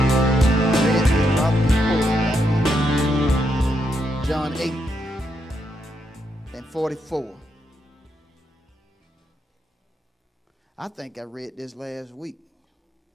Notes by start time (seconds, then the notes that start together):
Already playing: C2 C3 E3 C4 A4
0.09 closed hi-hat
0.41 A1 A2 A3, kick, closed hi-hat, maracas
0.73 snare, closed hi-hat, maracas
1.05 G1 G2 G3, kick, closed hi-hat, maracas
1.23 maracas
1.37 A1 A2, closed hi-hat
1.69 A1 A2 A3, kick, closed hi-hat
2.02 closed hi-hat
2.33 A1 A2, closed hi-hat
2.65 D2 D3 D4, snare, closed hi-hat
2.98 closed hi-hat
3.29 C2 C3 C4, kick, closed hi-hat
3.60 kick, closed hi-hat
3.92 closed hi-hat
4.24 E2 E3 E4, kick, closed hi-hat
4.55 snare, closed hi-hat
4.87 G2 G3 G4, kick, closed hi-hat
5.19 E2 E3 E4, kick, closed hi-hat
5.50 A1 A2 A3, kick, closed hi-hat
5.83 closed hi-hat
6.14 A1 A2, closed hi-hat
6.46 D2 D3 D4, kick, closed hi-hat
6.78 closed hi-hat
7.09 C2 C3 C4, kick, closed hi-hat
7.41 kick, closed hi-hat
7.72 closed hi-hat
8.05 E2 E3 E4, kick, closed hi-hat
8.36 closed hi-hat
8.68 G2 G3 G4, kick, closed hi-hat
9.00 E2 E3 E4, snare
9.17 snare